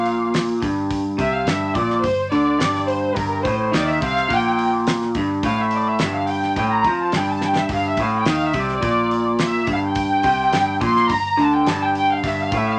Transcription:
0.00 0.58 A#1 medium
0.00 0.62 A#2 loud
0.00 0.30 F5 loud
0.06 open hi-hat medium
0.34 snare loud
0.34 open hi-hat medium
0.62 1.15 G1 medium
0.62 1.18 G2 loud
0.62 kick loud
0.62 open hi-hat medium
0.91 kick loud
0.91 open hi-hat medium
1.18 1.45 C2 medium
1.18 1.46 C3 loud
1.18 1.34 E5 medium
1.18 kick loud
1.18 open hi-hat medium
1.35 1.48 F5 medium
1.45 1.73 G1 medium
1.45 1.75 G2 loud
1.45 1.77 E5 medium
1.45 snare loud
1.45 open hi-hat medium
1.75 2.02 A#1 medium
1.75 2.03 A#2 loud
1.75 2.04 D5 medium
1.75 kick loud
1.75 open hi-hat medium
1.90 snare soft
2.02 2.30 G1 medium
2.02 2.27 G2 medium
2.02 2.30 C5 medium
2.02 kick medium
2.02 open hi-hat medium
2.30 2.59 D2 medium
2.30 2.60 D3 loud
2.30 2.84 D5 medium
2.30 open hi-hat medium
2.59 3.14 G1 loud
2.59 3.14 G2 loud
2.59 snare loud
2.59 open hi-hat medium
2.75 snare soft
2.88 3.17 C5 medium
2.88 open hi-hat medium
3.15 3.43 G1 medium
3.15 3.44 G2 loud
3.15 3.45 A#4 medium
3.15 kick loud
3.15 open hi-hat medium
3.44 3.72 A1 medium
3.44 3.72 A2 medium
3.44 3.73 C5 medium
3.44 kick loud
3.44 open hi-hat medium
3.72 4.01 D#2 loud
3.72 4.01 D#3 loud
3.72 3.88 D5 loud
3.72 snare loud
3.72 open hi-hat medium
3.88 4.02 E5 loud
4.01 4.29 C2 medium
4.01 4.29 C3 loud
4.01 kick loud
4.01 open hi-hat medium
4.07 4.33 F5 loud
4.17 snare soft
4.30 5.12 A#1 medium
4.30 5.14 A#2 loud
4.30 kick loud
4.30 open hi-hat medium
4.34 4.61 G5 loud
4.59 open hi-hat medium
4.87 snare loud
4.87 open hi-hat medium
5.02 snare soft
5.15 5.42 G1 medium
5.15 5.44 G2 loud
5.15 kick loud
5.15 open hi-hat medium
5.43 5.97 A1 medium
5.43 6.00 A2 loud
5.43 5.58 F5 medium
5.43 kick loud
5.43 open hi-hat medium
5.59 5.73 E5 medium
5.71 open hi-hat medium
5.75 5.88 D5 medium
5.86 6.15 E5 medium
5.99 6.54 G1 medium
5.99 6.57 G2 loud
5.99 snare loud
5.99 open hi-hat medium
6.13 6.28 F5 medium
6.27 6.55 G5 medium
6.27 open hi-hat medium
6.42 snare soft
6.56 6.83 A1 medium
6.56 6.85 A2 loud
6.56 6.70 G5 medium
6.56 kick loud
6.56 open hi-hat medium
6.72 6.98 A#5 medium
6.84 7.11 F2 medium
6.84 7.14 F3 loud
6.84 kick medium
6.84 open hi-hat medium
7.02 7.14 A5 medium
7.12 7.66 G1 loud
7.12 7.69 G2 loud
7.12 snare loud
7.12 open hi-hat medium
7.17 7.30 G5 medium
7.30 7.43 A5 medium
7.41 7.58 G5 medium
7.41 snare medium
7.56 7.72 E5 medium
7.56 snare medium
7.69 7.96 G1 medium
7.69 7.98 G2 loud
7.69 kick loud
7.69 open hi-hat medium
7.73 7.85 F5 medium
7.89 8.01 E5 medium
7.97 8.24 A1 medium
7.97 8.26 A2 loud
7.97 kick loud
7.97 open hi-hat medium
8.03 8.15 F5 medium
8.20 8.31 G5 medium
8.26 8.53 D#2 medium
8.26 8.54 D#3 loud
8.26 snare loud
8.26 open hi-hat medium
8.32 8.43 F5 medium
8.45 8.57 E5 medium
8.53 8.81 C2 medium
8.53 8.81 C3 loud
8.53 kick loud
8.53 open hi-hat medium
8.61 8.72 D5 medium
8.69 snare soft
8.76 9.26 D5 loud
8.82 9.64 A#1 medium
8.82 9.67 A#2 loud
8.82 kick loud
8.82 open hi-hat medium
9.11 open hi-hat medium
9.39 snare loud
9.39 open hi-hat medium
9.44 9.69 E5 medium
9.67 10.21 G1 medium
9.67 10.24 G2 loud
9.67 kick loud
9.67 open hi-hat medium
9.73 9.79 F5 medium
9.87 10.80 G5 loud
9.95 kick loud
9.95 open hi-hat medium
10.23 10.51 C2 medium
10.23 10.52 C3 loud
10.23 kick loud
10.23 open hi-hat medium
10.52 10.80 G1 medium
10.52 10.81 G2 loud
10.52 snare loud
10.52 open hi-hat medium
10.81 11.08 A#1 loud
10.81 11.09 A#2 loud
10.81 11.10 C6 loud
10.81 kick loud
10.81 open hi-hat medium
10.97 snare soft
11.09 11.37 G1 medium
11.09 11.33 G2 medium
11.09 11.39 A#5 loud
11.09 kick medium
11.09 open hi-hat medium
11.37 11.65 D2 medium
11.37 11.66 D3 loud
11.37 open hi-hat medium
11.42 11.55 A5 loud
11.54 11.68 G5 medium
11.66 12.20 G1 loud
11.66 12.23 G2 loud
11.66 11.82 A5 loud
11.66 snare loud
11.66 open hi-hat medium
11.84 11.97 G5 medium
11.95 12.10 G5 medium
11.95 open hi-hat medium
12.12 12.25 F5 medium
12.23 12.50 G1 loud
12.23 12.52 G2 loud
12.23 12.40 E5 medium
12.23 kick loud
12.23 open hi-hat medium
12.42 12.55 F5 medium
12.52 12.79 A1 medium
12.52 12.78 A2 loud
12.52 kick loud
12.52 open hi-hat medium
12.57 12.69 E5 medium
12.68 12.79 F5 medium

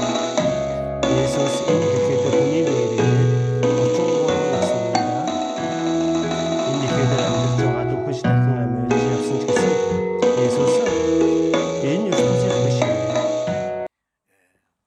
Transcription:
0.00 0.27 B3 soft
0.00 0.27 E4 soft
0.00 0.28 G#4 soft
0.00 0.08 E5 medium
0.09 0.14 E5 medium
0.15 0.22 E5 medium
0.23 0.31 E5 soft
0.38 1.24 C#2 loud
0.38 1.03 C#3 medium
0.38 0.99 D#5 medium
1.03 1.56 B3 soft
1.03 1.56 C#4 soft
1.03 1.56 E4 soft
1.03 1.10 C#5 medium
1.11 1.16 C#5 medium
1.18 1.24 C#5 medium
1.25 1.32 C#5 medium
1.34 1.39 C#5 medium
1.40 1.45 C#5 medium
1.47 1.52 C#5 medium
1.54 1.61 C#5 medium
1.68 1.90 G#1 medium
1.68 2.31 G#3 medium
1.68 1.74 B4 medium
1.75 1.81 B4 soft
1.82 1.89 B4 medium
1.90 1.95 B4 medium
1.96 2.02 B4 medium
2.02 2.65 G#1 medium
2.02 2.11 B4 soft
2.12 2.17 B4 soft
2.19 2.26 B4 soft
2.26 2.33 C#5 medium
2.32 2.85 B3 soft
2.32 2.85 C#4 soft
2.32 2.85 E4 medium
2.32 2.63 B4 medium
2.67 2.96 A4 medium
2.98 3.84 B1 loud
2.98 3.62 B2 medium
2.98 3.65 G#4 medium
3.63 4.15 B3 soft
3.63 4.15 C#4 soft
3.63 4.16 D#4 soft
3.63 3.69 B4 medium
3.70 3.77 B4 medium
3.78 3.84 B4 medium
3.86 3.93 B4 medium
3.94 3.98 B4 medium
4.00 4.07 B4 medium
4.08 4.14 B4 medium
4.15 4.21 B4 medium
4.28 4.50 F#2 medium
4.28 4.91 F#3 medium
4.28 4.52 C#5 medium
4.53 4.61 E5 medium
4.62 5.24 F#2 medium
4.62 4.95 D#5 medium
4.93 5.45 B3 soft
4.93 5.45 C#4 soft
4.93 5.46 D#4 medium
4.93 5.25 F#5 loud
5.27 5.33 E5 medium
5.35 5.40 E5 medium
5.42 5.48 E5 medium
5.49 5.55 E5 soft
5.56 6.43 E2 medium
5.56 6.21 E3 medium
5.56 5.62 E5 soft
5.64 5.70 E5 soft
5.72 5.78 E5 medium
5.79 5.85 E5 soft
5.87 5.93 E5 medium
5.95 6.00 E5 soft
6.01 6.07 E5 soft
6.08 6.14 E5 soft
6.15 6.21 E5 medium
6.22 6.76 E4 soft
6.22 6.76 F#4 soft
6.22 6.76 G#4 soft
6.22 6.29 E5 soft
6.31 6.37 E5 medium
6.39 6.45 E5 soft
6.46 6.51 E5 soft
6.52 6.58 E5 soft
6.59 6.65 E5 medium
6.66 6.73 E5 soft
6.74 6.80 E5 medium
6.81 6.87 E5 soft
6.88 7.12 B1 medium
6.88 7.55 B2 medium
6.88 6.95 E5 medium
6.96 7.02 E5 soft
7.03 7.10 E5 soft
7.12 7.17 E5 soft
7.18 7.26 E5 medium
7.24 7.89 B1 medium
7.24 7.33 E5 medium
7.34 7.41 E5 medium
7.58 8.11 E4 soft
7.58 8.11 F#4 soft
7.58 8.12 G#4 medium
8.24 9.10 B1 medium
8.24 8.88 B2 medium
8.89 9.43 A#3 soft
8.89 9.43 B3 soft
8.89 9.43 D#4 soft
8.89 9.52 G#4 medium
9.48 9.56 B4 medium
9.56 9.78 F#2 medium
9.56 10.20 F#3 medium
9.56 10.24 A#4 medium
9.90 10.54 F#2 medium
10.22 10.74 A#3 soft
10.22 10.75 B3 medium
10.22 10.75 D#4 medium
10.22 10.28 B4 medium
10.29 10.36 B4 soft
10.38 10.44 B4 medium
10.45 10.52 B4 soft
10.53 10.59 B4 medium
10.60 10.66 B4 medium
10.67 10.73 B4 medium
10.74 10.81 B4 medium
10.86 11.72 E2 medium
10.86 11.52 E3 medium
10.86 11.18 A#4 medium
11.21 11.51 G#4 medium
11.54 12.06 D#4 soft
11.54 12.06 E4 soft
11.54 12.06 G#4 medium
11.54 12.08 C#5 loud
12.12 12.19 C#5 medium
12.18 12.40 B1 medium
12.18 12.81 B2 medium
12.18 12.52 B4 medium
12.50 13.14 B1 medium
12.50 12.80 C#5 medium
12.82 13.34 D#4 medium
12.82 13.34 E4 soft
12.82 13.35 G#4 medium
12.82 13.06 D#5 loud
13.10 13.16 E5 medium
13.16 13.45 D#5 medium
13.47 13.87 F#2 loud
13.47 13.87 F#3 medium

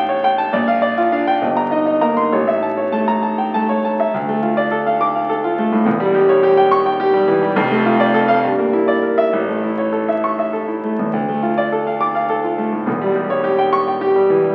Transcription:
0.00 0.49 A1 loud
0.00 0.09 C#5 loud
0.00 0.56 F5 medium
0.00 0.24 G5 loud
0.00 0.38 A5 loud
0.09 0.32 C#5 medium
0.24 0.47 G5 loud
0.38 0.53 A5 loud
0.53 1.39 A#1 loud
0.53 0.77 D5 medium
0.68 0.91 F5 loud
0.82 1.06 D5 medium
0.98 1.21 F4 loud
1.12 1.36 D4 medium
1.12 1.36 F5 medium
1.27 1.42 G5 loud
1.42 2.30 G1 medium
1.42 1.66 D#5 medium
1.57 1.81 A#5 medium
1.71 1.85 D#4 medium
1.71 1.96 D#5 medium
1.86 2.11 D#4 medium
2.01 2.26 A#3 medium
2.01 2.26 A#5 medium
2.17 2.32 C6 medium
2.32 4.10 A1 medium
2.32 2.57 C#5 medium
2.48 2.72 E5 medium
2.63 2.87 A5 medium
2.77 3.02 C#5 medium
2.92 3.17 A3 medium
2.92 3.17 A5 medium
3.08 3.23 A#5 medium
3.23 3.47 A5 medium
3.38 3.53 G5 medium
3.54 3.78 A3 medium
3.54 3.78 A5 medium
3.69 3.93 C#5 medium
3.85 4.08 A5 medium
4.00 4.14 E5 medium
4.14 5.83 D2 medium
4.29 4.51 A3 medium
4.42 4.66 F4 medium
4.57 4.80 D5 medium
4.71 4.95 A4 medium
4.86 5.09 F5 medium
5.01 5.24 D6 loud
5.15 5.38 F5 medium
5.29 5.53 A4 medium
5.44 5.67 F4 medium
5.58 5.81 A3 medium
5.72 5.87 A2 medium
5.85 7.52 E1 medium
5.85 7.53 E2 medium
6.00 6.23 G3 medium
6.15 6.38 G4 medium
6.29 6.52 C#5 medium
6.43 6.66 G4 loud
6.57 6.80 G5 loud
6.71 6.94 C#6 loud
6.86 7.09 G5 medium
7.00 7.23 G4 loud
7.14 7.37 G3 medium
7.28 7.51 E3 loud
7.43 7.57 G3 medium
7.55 8.41 F1 loud
7.55 8.41 F2 loud
7.71 7.94 A3 loud
7.86 8.09 F4 medium
8.00 8.24 D5 loud
8.14 8.38 A4 loud
8.28 8.44 F5 loud
8.44 9.31 G2 medium
8.59 8.83 A#3 medium
8.73 8.97 E4 medium
8.88 9.12 D5 medium
9.03 9.27 A#4 medium
9.18 9.33 E5 loud
9.33 11.09 A1 medium
9.48 9.72 A3 medium
9.64 9.88 E4 medium
9.78 10.02 C#5 medium
9.92 10.17 A4 medium
10.08 10.33 E5 medium
10.24 10.48 C#6 medium
10.39 10.63 E5 medium
10.53 10.77 A4 medium
10.68 10.93 E4 medium
10.84 11.08 A3 medium
10.99 11.14 E2 medium
11.13 12.83 D2 medium
11.29 11.52 A3 medium
11.43 11.66 F4 medium
11.58 11.81 D5 medium
11.72 11.95 A4 medium
11.87 12.10 F5 medium
12.01 12.24 D6 loud
12.15 12.38 F5 medium
12.29 12.53 A4 medium
12.44 12.67 F4 medium
12.58 12.81 A3 medium
12.72 12.87 A2 medium
12.86 14.54 E1 medium
12.86 14.55 E2 medium
13.01 13.24 G3 medium
13.16 13.39 G4 medium
13.30 13.53 C#5 medium
13.44 13.67 G4 medium
13.59 13.81 G5 medium
13.73 13.96 C#6 loud
13.88 14.10 G5 medium
14.01 14.24 G4 medium
14.16 14.39 G3 medium
14.30 14.53 E3 medium
14.44 14.55 G3 medium

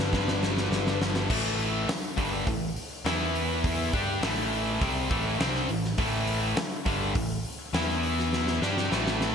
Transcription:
0.00 0.11 G1 medium
0.00 0.10 G2 medium
0.00 0.12 D3 medium
0.00 0.12 G3 medium
0.00 0.97 B4 medium
0.11 0.68 G1 medium
0.11 1.28 G2 medium
0.11 1.29 D3 medium
0.11 1.29 G3 medium
0.11 kick medium
0.11 snare medium
0.28 snare medium
0.43 snare loud
0.57 snare medium
0.71 1.26 G1 medium
0.71 snare medium
0.87 snare medium
1.01 snare loud
1.16 snare loud
1.29 1.85 A1 medium
1.29 1.87 A2 loud
1.29 1.88 E3 loud
1.29 1.88 A3 loud
1.29 kick loud
1.29 crash loud
1.60 open hi-hat medium
1.88 muted picked electric bass stroke soft
1.88 muted distorted electric guitar stroke medium
1.88 muted overdriven electric guitar stroke medium
1.88 snare loud
1.88 open hi-hat loud
2.16 2.45 G1 medium
2.16 2.46 G2 loud
2.16 2.46 D3 loud
2.16 2.46 G3 medium
2.16 kick loud
2.16 open hi-hat medium
2.47 2.74 A1 medium
2.47 2.70 A2 medium
2.47 2.71 E3 medium
2.47 kick loud
2.47 open hi-hat medium
2.76 open hi-hat medium
3.05 3.89 E2 medium
3.05 3.92 E3 loud
3.05 3.93 B3 medium
3.05 3.93 E4 loud
3.05 snare loud
3.05 open hi-hat medium
3.35 open hi-hat medium
3.64 kick loud
3.64 open hi-hat medium
3.93 4.21 G2 medium
3.93 4.22 G3 medium
3.93 4.22 D4 loud
3.93 4.23 G4 loud
3.93 kick loud
3.93 open hi-hat medium
4.22 4.77 A1 medium
4.22 4.80 A2 medium
4.22 4.81 E3 medium
4.22 4.81 A3 medium
4.22 snare loud
4.22 open hi-hat medium
4.53 open hi-hat medium
4.80 5.09 C2 loud
4.80 5.09 C3 medium
4.80 5.10 G3 medium
4.80 5.10 C4 loud
4.80 kick loud
4.80 open hi-hat medium
5.09 5.38 A1 medium
5.09 5.38 A2 loud
5.09 5.39 E3 medium
5.09 5.39 A3 loud
5.09 kick loud
5.09 open hi-hat medium
5.39 5.67 C2 medium
5.39 5.68 C3 loud
5.39 5.68 G3 loud
5.39 5.68 C4 loud
5.39 snare loud
5.39 open hi-hat medium
5.55 snare soft
5.69 5.96 A1 medium
5.69 5.93 A2 medium
5.69 5.93 E3 medium
5.69 open hi-hat medium
5.84 snare soft
5.98 6.53 A1 loud
5.98 6.56 A2 medium
5.98 6.56 E3 loud
5.98 6.57 A3 medium
5.98 kick loud
5.98 open hi-hat medium
6.27 open hi-hat medium
6.57 muted distorted electric guitar stroke medium
6.57 muted picked electric bass stroke soft
6.57 muted overdriven electric guitar stroke medium
6.57 snare loud
6.57 open hi-hat loud
6.85 7.13 G1 loud
6.85 7.14 G2 medium
6.85 7.15 D3 medium
6.85 7.15 G3 loud
6.85 kick loud
6.85 open hi-hat medium
7.15 7.43 A1 medium
7.15 7.39 A2 medium
7.15 7.39 E3 medium
7.15 kick loud
7.15 open hi-hat loud
7.45 open hi-hat medium
7.73 8.58 E2 medium
7.73 8.61 E3 medium
7.73 8.61 B3 medium
7.73 8.61 E4 medium
7.73 snare loud
7.73 open hi-hat medium
7.89 snare soft
8.03 open hi-hat medium
8.18 snare soft
8.33 snare medium
8.47 snare medium
8.62 8.89 G2 medium
8.62 8.90 G3 medium
8.62 8.91 D4 loud
8.62 8.91 G4 loud
8.62 snare medium
8.77 snare medium
8.90 9.34 A1 medium
8.90 9.34 A2 medium
8.90 9.34 E3 medium
8.90 9.34 A3 loud
8.90 snare medium
9.07 snare medium
9.21 snare medium

